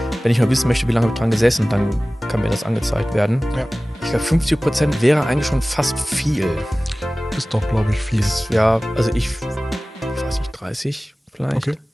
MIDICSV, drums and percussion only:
0, 0, Header, 1, 2, 480
1, 0, Start_track
1, 0, Tempo, 600000
1, 1536, Time_signature, 4, 2, 24, 8
1, 8431, End_track
2, 0, Start_track
2, 0, Title_t, "Drums"
2, 95, Note_on_c, 9, 42, 57
2, 97, Note_on_c, 9, 38, 115
2, 175, Note_off_c, 9, 42, 0
2, 177, Note_off_c, 9, 38, 0
2, 337, Note_on_c, 9, 42, 71
2, 417, Note_off_c, 9, 42, 0
2, 574, Note_on_c, 9, 42, 58
2, 577, Note_on_c, 9, 36, 81
2, 654, Note_off_c, 9, 42, 0
2, 657, Note_off_c, 9, 36, 0
2, 817, Note_on_c, 9, 42, 67
2, 897, Note_off_c, 9, 42, 0
2, 1056, Note_on_c, 9, 38, 113
2, 1056, Note_on_c, 9, 42, 69
2, 1136, Note_off_c, 9, 38, 0
2, 1136, Note_off_c, 9, 42, 0
2, 1296, Note_on_c, 9, 42, 61
2, 1376, Note_off_c, 9, 42, 0
2, 1536, Note_on_c, 9, 36, 105
2, 1536, Note_on_c, 9, 42, 70
2, 1616, Note_off_c, 9, 36, 0
2, 1616, Note_off_c, 9, 42, 0
2, 1775, Note_on_c, 9, 42, 74
2, 1855, Note_off_c, 9, 42, 0
2, 2014, Note_on_c, 9, 42, 58
2, 2017, Note_on_c, 9, 38, 116
2, 2094, Note_off_c, 9, 42, 0
2, 2097, Note_off_c, 9, 38, 0
2, 2253, Note_on_c, 9, 36, 92
2, 2257, Note_on_c, 9, 42, 73
2, 2333, Note_off_c, 9, 36, 0
2, 2337, Note_off_c, 9, 42, 0
2, 2494, Note_on_c, 9, 42, 61
2, 2574, Note_off_c, 9, 42, 0
2, 2734, Note_on_c, 9, 36, 87
2, 2736, Note_on_c, 9, 42, 67
2, 2814, Note_off_c, 9, 36, 0
2, 2816, Note_off_c, 9, 42, 0
2, 2976, Note_on_c, 9, 38, 113
2, 2976, Note_on_c, 9, 42, 74
2, 3056, Note_off_c, 9, 38, 0
2, 3056, Note_off_c, 9, 42, 0
2, 3216, Note_on_c, 9, 42, 61
2, 3296, Note_off_c, 9, 42, 0
2, 3455, Note_on_c, 9, 42, 72
2, 3456, Note_on_c, 9, 36, 105
2, 3535, Note_off_c, 9, 42, 0
2, 3536, Note_off_c, 9, 36, 0
2, 3695, Note_on_c, 9, 42, 73
2, 3775, Note_off_c, 9, 42, 0
2, 3934, Note_on_c, 9, 42, 58
2, 3936, Note_on_c, 9, 38, 111
2, 4014, Note_off_c, 9, 42, 0
2, 4016, Note_off_c, 9, 38, 0
2, 4176, Note_on_c, 9, 42, 70
2, 4256, Note_off_c, 9, 42, 0
2, 4414, Note_on_c, 9, 42, 59
2, 4416, Note_on_c, 9, 36, 88
2, 4494, Note_off_c, 9, 42, 0
2, 4496, Note_off_c, 9, 36, 0
2, 4656, Note_on_c, 9, 42, 70
2, 4736, Note_off_c, 9, 42, 0
2, 4895, Note_on_c, 9, 38, 114
2, 4896, Note_on_c, 9, 42, 70
2, 4975, Note_off_c, 9, 38, 0
2, 4976, Note_off_c, 9, 42, 0
2, 5135, Note_on_c, 9, 42, 64
2, 5215, Note_off_c, 9, 42, 0
2, 5376, Note_on_c, 9, 36, 105
2, 5376, Note_on_c, 9, 42, 71
2, 5456, Note_off_c, 9, 36, 0
2, 5456, Note_off_c, 9, 42, 0
2, 5615, Note_on_c, 9, 42, 73
2, 5695, Note_off_c, 9, 42, 0
2, 5854, Note_on_c, 9, 42, 58
2, 5856, Note_on_c, 9, 38, 117
2, 5934, Note_off_c, 9, 42, 0
2, 5936, Note_off_c, 9, 38, 0
2, 6094, Note_on_c, 9, 36, 92
2, 6097, Note_on_c, 9, 42, 71
2, 6174, Note_off_c, 9, 36, 0
2, 6177, Note_off_c, 9, 42, 0
2, 6334, Note_on_c, 9, 42, 60
2, 6337, Note_on_c, 9, 36, 84
2, 6414, Note_off_c, 9, 42, 0
2, 6417, Note_off_c, 9, 36, 0
2, 6574, Note_on_c, 9, 36, 85
2, 6577, Note_on_c, 9, 42, 67
2, 6654, Note_off_c, 9, 36, 0
2, 6657, Note_off_c, 9, 42, 0
2, 6816, Note_on_c, 9, 38, 114
2, 6816, Note_on_c, 9, 42, 73
2, 6896, Note_off_c, 9, 38, 0
2, 6896, Note_off_c, 9, 42, 0
2, 7056, Note_on_c, 9, 42, 64
2, 7136, Note_off_c, 9, 42, 0
2, 7296, Note_on_c, 9, 36, 105
2, 7296, Note_on_c, 9, 42, 72
2, 7376, Note_off_c, 9, 36, 0
2, 7376, Note_off_c, 9, 42, 0
2, 7536, Note_on_c, 9, 42, 73
2, 7616, Note_off_c, 9, 42, 0
2, 7775, Note_on_c, 9, 42, 58
2, 7777, Note_on_c, 9, 38, 115
2, 7855, Note_off_c, 9, 42, 0
2, 7857, Note_off_c, 9, 38, 0
2, 8017, Note_on_c, 9, 42, 75
2, 8097, Note_off_c, 9, 42, 0
2, 8254, Note_on_c, 9, 42, 62
2, 8257, Note_on_c, 9, 36, 86
2, 8334, Note_off_c, 9, 42, 0
2, 8337, Note_off_c, 9, 36, 0
2, 8431, End_track
0, 0, End_of_file